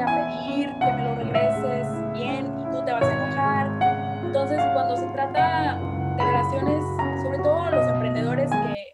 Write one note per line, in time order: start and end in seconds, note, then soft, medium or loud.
0.00 0.82 A1 soft
0.00 0.88 E2 soft
0.00 0.89 E3 soft
0.00 0.34 C#4 soft
0.00 0.89 E5 medium
0.00 0.89 A5 medium
0.07 0.70 E4 soft
0.07 0.84 G#5 medium
0.48 0.86 C#4 soft
0.81 2.99 C#2 soft
0.81 1.38 F#5 medium
1.21 1.79 A2 soft
1.35 3.02 E5 medium
1.56 2.14 C#3 soft
1.93 2.51 E4 soft
2.27 2.88 C#4 soft
2.65 3.04 E4 soft
3.01 5.35 G#1 medium
3.01 3.84 C#5 medium
3.44 4.09 G#2 soft
3.81 4.46 C#3 soft
3.81 4.60 F#5 medium
4.23 4.84 F4 soft
4.58 5.23 C#4 soft
4.58 5.39 F5 medium
4.98 5.39 F4 soft
5.37 7.70 F#1 soft
5.37 6.23 F#5 medium
5.81 6.48 C#2 soft
6.20 6.84 C#3 soft
6.20 6.98 B5 medium
6.62 7.22 F#4 soft
6.99 7.60 C#4 soft
6.99 7.75 A#5 medium
7.39 7.76 F#4 soft
7.72 8.75 B1 soft
7.72 8.53 D#5 medium
8.16 8.75 D#3 soft
8.52 8.75 G#3 soft
8.52 8.75 G#4 soft
8.52 8.75 G#5 medium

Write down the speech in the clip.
a pedir que me lo regreses bien y tú te vas a enojar. Entonces, cuando se trata de relaciones, sobre todo los emprendedores, que